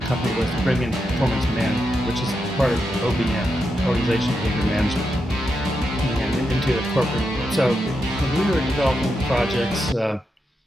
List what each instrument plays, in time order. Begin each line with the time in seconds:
Already playing: picked electric bass E1, distorted electric guitar E2
0.08 ride
0.24 picked electric bass A1, distorted electric guitar A2, snare, ride
0.41 picked electric bass E1, distorted electric guitar E2, kick, ride
0.58 picked electric bass F#1, distorted electric guitar F#2, kick, ride
0.75 picked electric bass E1, distorted electric guitar E2, kick, ride
0.91 picked electric bass G1, distorted electric guitar G2, snare, ride
1.08 picked electric bass E1, distorted electric guitar E2, kick, ride
1.25 picked electric bass C2, distorted electric guitar C3, kick, ride
1.42 picked electric bass E1, distorted electric guitar E2, kick, ride
1.59 picked electric bass B1, distorted electric guitar B2, snare, ride
1.77 ride
1.93 kick, ride
2.10 ride
2.26 picked electric bass G1, distorted electric guitar G2, snare
2.43 snare
2.59 picked electric bass E1, distorted electric guitar E2, kick, crash
2.76 picked electric bass G1, distorted electric guitar G2, kick, ride
2.94 snare, ride
3.10 picked electric bass E1, distorted electric guitar E2, kick, ride
3.27 picked electric bass F#1, distorted electric guitar F#2, kick, ride
3.44 picked electric bass E1, distorted electric guitar E2, kick, ride
3.59 picked electric bass E1, distorted electric guitar E2, snare, ride
3.78 picked electric bass F#1, distorted electric guitar F#2, kick, ride
3.94 picked electric bass B1, distorted electric guitar B2, kick, ride
4.11 ride
4.28 picked electric bass F#1, distorted electric guitar F#2, snare, ride
4.45 picked electric bass D2, distorted electric guitar D3, kick, ride
4.61 picked electric bass E1, distorted electric guitar E2, kick, ride
4.78 picked electric bass C2, distorted electric guitar C3, kick, ride
4.95 picked electric bass D2, distorted electric guitar D3, snare, ride
5.13 picked electric bass E1, distorted electric guitar E2, kick, ride
5.30 picked electric bass C2, distorted electric guitar C3, kick, ride
5.47 picked electric bass D2, distorted electric guitar D3, kick, ride
5.65 snare, ride
5.81 picked electric bass C2, distorted electric guitar C3, kick, ride
5.99 picked electric bass D2, distorted electric guitar D3, kick, ride
6.15 picked electric bass C2, distorted electric guitar C3, kick, ride
6.32 picked electric bass C2, distorted electric guitar C3, snare, ride
6.50 picked electric bass D2, distorted electric guitar D3, kick, ride
6.67 picked electric bass G2, distorted electric guitar G3, kick, ride
6.84 ride
7.00 picked electric bass D2, distorted electric guitar D3, snare, ride
7.18 picked electric bass A2, distorted electric guitar A3, kick, ride
7.34 picked electric bass C2, distorted electric guitar C3, kick
7.51 picked electric bass G2, distorted electric guitar G3, snare
7.67 picked electric bass A2, distorted electric guitar A3, snare
7.85 picked electric bass C2, distorted electric guitar C3, snare
8.02 picked electric bass C2, distorted electric guitar C3, kick, crash
8.19 picked electric bass D2, distorted electric guitar D3, kick, ride
8.35 snare, ride
8.53 picked electric bass C2, distorted electric guitar C3, kick, ride
8.70 picked electric bass D2, distorted electric guitar D3, kick, ride
8.86 picked electric bass C2, distorted electric guitar C3, kick, ride
9.02 picked electric bass C2, distorted electric guitar C3, snare, ride
9.20 picked electric bass D2, distorted electric guitar D3, kick, ride
9.37 picked electric bass G2, distorted electric guitar G3, kick, ride
9.54 ride
9.70 picked electric bass D2, distorted electric guitar D3, snare, ride
9.88 picked electric bass A2, distorted electric guitar A3, kick, ride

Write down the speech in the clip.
company was to bring in performance management, which is part of OBM, Organization Behavior Management, and into the corporate world. So when we were developing projects, uh,